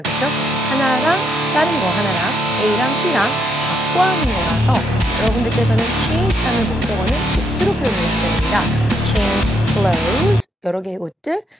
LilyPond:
<<
  \new Staff \with { instrumentName = "Harmonium" } { \time 4/4 \key d \minor \tempo 4 = 116 d''1 | c''1 | r1 | r1 |
r1 | }
  \new Staff \with { instrumentName = "Harmonium" } { \time 4/4 \key d \minor <f a d' a'>1~ | <f a d' a'>1 | r1 | r1 |
r1 | }
  \new Staff \with { instrumentName = "Distorted electric guitar" } { \clef bass \time 4/4 \key d \minor <d, a, d>2 <d, a, d>2 | <d, a, d>2 <d, a, d>2 | <d, a, d>8 <d, a,>8 <d, a,>8 <e, b, e>8 <d, a,>8 <d, a,>8 <d, a, d>8 <d, a,>8 | <bes, f bes>8 <d, a,>8 <d, a,>8 <d, a, d>8 <d, a,>8 <d, a,>8 <a, e a>4 |
<d, a, d>8 <d, a,>8 <d, a,>8 <e, b, e>8 <d, a,>8 <d, a,>8 <d, a, d>8 <d, a,>8 | }
  \new Staff \with { instrumentName = "Distorted electric guitar" } { \clef bass \time 4/4 \key d \minor <d, a, d>2 <d, a, d>2 | <d, a, d>2 <d, a, d>2 | <d, a, d>8 <d, a,>8 <d, a,>8 <e, b, e>8 <d, a,>8 <d, a,>8 <d, a, d>8 <d, a,>8 | <bes, f bes>8 <d, a,>8 <d, a,>8 <d, a, d>8 <d, a,>8 <d, a,>8 <a, e a>4 |
<d, a, d>8 <d, a,>8 <d, a,>8 <e, b, e>8 <d, a,>8 <d, a,>8 <d, a, d>8 <d, a,>8 | }
  \new Staff \with { instrumentName = "Distorted electric guitar" } { \clef bass \time 4/4 \key d \minor r1 | r1 | <d, a, d>8 <d, a,>8 <d, a,>8 <e, b, e>8 <d, a,>8 <d, a,>8 <d, a, d>8 <d, a,>8 | <bes, f bes>8 <d, a,>8 <d, a,>8 <d, a, d>8 <d, a,>8 <d, a,>8 <a, e a>4 |
<d, a, d>8 <d, a,>8 <d, a,>8 <e, b, e>8 <d, a,>8 <d, a,>8 <d, a, d>8 <d, a,>8 | }
  \new Staff \with { instrumentName = "Picked electric bass" } { \clef bass \time 4/4 \key d \minor r1 | r1 | d,,8 d,,8 d,,8 e,,8 d,,8 d,,8 d,,8 d,,8 | bes,,8 d,,8 d,,8 d,,8 d,,8 d,,8 a,,4 |
d,,8 d,,8 d,,8 e,,8 d,,8 d,,8 d,,8 d,,8 | }
  \new DrumStaff \with { instrumentName = "Drums" } \drummode { \time 4/4 r4 r4 r4 r4 | r4 r4 r4 r4 | <cymc bd>4 <cymc sn>8 bd8 <cymc bd>4 <cymc sn>4 | <cymc bd>4 <cymc sn>8 bd8 <cymc bd>4 <cymc sn>4 |
<cymc bd>4 <cymc sn>8 bd8 <cymc bd>4 <cymc sn>4 | }
>>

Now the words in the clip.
그렇죠? 하나랑 다른 거 하나랑 A랑 B랑 바꿔 하는 거라서 여러분들께서는 change 다음에 목적어는 복수로 표현을 해주셔야 됩니다. change clothes, 여러 개의 옷들,